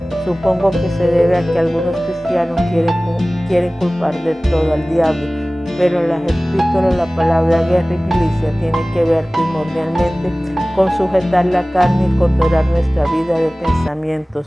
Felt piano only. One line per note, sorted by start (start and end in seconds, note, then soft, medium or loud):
0.00 0.12 C5 medium
0.11 0.18 D5 medium
0.43 0.59 E5 medium
0.60 0.65 D5 medium
0.75 1.06 C5 medium
1.04 1.20 B4 medium
1.19 1.51 A4 medium
1.48 1.81 B4 medium
1.79 1.94 C5 medium
1.93 2.24 D5 medium
2.25 2.58 E5 medium
2.57 2.64 F5 medium
2.88 4.39 A5 loud
6.59 7.19 G#5 loud
7.20 8.16 G#5 medium
7.53 8.10 E5 medium
8.11 8.76 A5 loud
8.74 9.38 C6 loud
9.34 9.93 B5 loud
9.95 10.55 A5 medium
10.57 10.90 A5 medium
10.86 11.84 G#5 medium
11.80 12.45 A5 loud
12.42 13.06 C6 medium
13.05 13.63 B5 medium
13.65 13.88 B5 medium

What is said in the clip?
Supongo que se debe a que algunos cristianos quieren, quieren culpar de todo al diablo, pero en las epístolas la palabra guerra y milicia tiene que ver primordialmente con sujetar la carne y controlar nuestra vida de pensamientos.